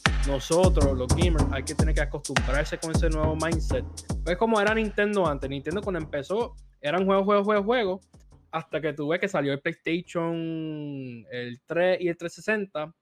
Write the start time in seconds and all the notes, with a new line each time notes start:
0.06 finger snap, kick, cabasa
0.23 cabasa
0.52 cabasa
0.63 kick, cabasa
0.81 frame drum, cabasa
1.10 frame drum, cabasa
1.21 kick, cabasa
1.39 frame drum, cabasa
1.67 cabasa
1.79 kick, cabasa
1.96 cabasa
2.25 cabasa
2.36 finger snap, kick, cabasa
2.54 cabasa
2.83 cabasa
2.94 kick, cabasa
3.12 cabasa
3.23 frame drum
3.40 cabasa
3.52 kick, cabasa
3.69 frame drum, cabasa
3.98 cabasa
4.09 kick, cabasa
4.27 cabasa
4.56 cabasa
4.67 finger snap, kick, cabasa
4.84 cabasa
5.13 cabasa
5.25 kick, cabasa
5.42 frame drum, cabasa
5.71 frame drum, cabasa
5.83 kick, cabasa
6.00 frame drum, cabasa
6.29 cabasa
6.40 kick, cabasa
6.58 cabasa
6.86 cabasa
6.98 finger snap, kick, cabasa
7.15 cabasa
7.44 cabasa
7.56 kick, cabasa
7.73 cabasa
7.86 frame drum
8.02 cabasa
8.14 kick, cabasa
8.31 frame drum, cabasa
8.60 cabasa
8.71 kick, cabasa
8.89 cabasa
9.17 cabasa
9.29 finger snap, kick, cabasa
9.46 cabasa
9.75 cabasa
9.87 kick, cabasa
10.04 frame drum, cabasa
10.33 frame drum, cabasa